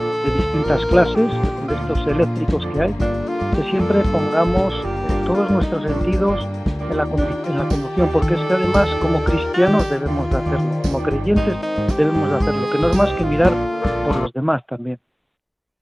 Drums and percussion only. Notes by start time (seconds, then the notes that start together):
0.00 closed hi-hat
0.12 closed hi-hat
0.26 closed hi-hat
0.39 kick, snare
0.52 closed hi-hat
0.65 closed hi-hat
0.79 closed hi-hat
0.91 kick, closed hi-hat
1.05 closed hi-hat
1.17 closed hi-hat
1.32 closed hi-hat
1.43 kick, snare
1.57 closed hi-hat
1.70 open hi-hat
1.83 closed hi-hat
1.95 kick, closed hi-hat
2.09 closed hi-hat
2.22 closed hi-hat
2.36 closed hi-hat
2.48 kick, snare
2.62 closed hi-hat
2.74 closed hi-hat
2.88 closed hi-hat
3.00 kick, closed hi-hat
3.14 closed hi-hat
3.27 closed hi-hat
3.40 closed hi-hat
3.53 kick, snare
3.66 closed hi-hat
3.79 open hi-hat
3.93 closed hi-hat
4.04 kick, closed hi-hat
4.18 closed hi-hat
4.31 closed hi-hat
4.44 closed hi-hat
4.57 kick, snare
4.69 closed hi-hat
4.82 closed hi-hat
4.96 closed hi-hat
5.09 kick, closed hi-hat
5.23 closed hi-hat
5.35 closed hi-hat
5.48 closed hi-hat
5.61 kick, snare
5.74 closed hi-hat
5.87 open hi-hat
6.01 kick, closed hi-hat
6.12 kick, closed hi-hat
6.27 closed hi-hat
6.40 closed hi-hat
6.54 closed hi-hat
6.66 kick, snare
6.79 closed hi-hat
6.92 closed hi-hat
7.05 closed hi-hat
7.17 kick, closed hi-hat
7.32 closed hi-hat
7.44 closed hi-hat
7.58 closed hi-hat
7.70 kick, snare, tambourine
7.84 closed hi-hat
7.97 open hi-hat
8.11 closed hi-hat
8.22 kick, closed hi-hat
8.36 closed hi-hat
8.49 closed hi-hat
8.62 closed hi-hat
8.74 kick, snare, tambourine
8.88 closed hi-hat
9.01 closed hi-hat
9.15 closed hi-hat
9.27 kick, closed hi-hat
9.41 closed hi-hat
9.53 closed hi-hat
9.66 closed hi-hat
9.79 kick, snare, tambourine
9.93 closed hi-hat
10.06 open hi-hat
10.20 closed hi-hat
10.31 kick, closed hi-hat
10.45 closed hi-hat
10.59 closed hi-hat
10.72 closed hi-hat
10.84 kick, snare, tambourine
10.97 closed hi-hat
11.11 closed hi-hat
11.24 closed hi-hat
11.36 kick, closed hi-hat
11.50 closed hi-hat
11.62 closed hi-hat
11.76 closed hi-hat
11.88 kick, snare, tambourine
12.02 closed hi-hat
12.14 open hi-hat
12.29 closed hi-hat
12.40 kick, closed hi-hat
12.54 closed hi-hat
12.67 closed hi-hat
12.81 closed hi-hat
12.92 kick, snare, tambourine
13.06 closed hi-hat
13.19 closed hi-hat
13.32 closed hi-hat
13.44 kick, snare, crash
13.85 kick, snare
14.11 kick, snare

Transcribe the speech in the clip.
de distintas clases, de estos eléctricos que hay, que siempre pongamos eh, todos nuestros sentidos en la, en la conducción, porque es que además como cristianos debemos de hacerlo, como creyentes debemos de hacerlo, que no es más que mirar por los demás también.